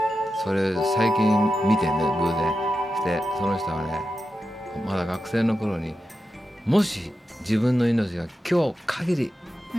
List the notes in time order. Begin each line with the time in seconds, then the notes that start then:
Already playing: A4 C#5 A5
0.75 G4 D5 F#5 A5 B5
4.31 A4 C#5 G5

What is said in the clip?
それ最近見てね偶然してその人はねまだ学生の頃にもし自分の命が今日限り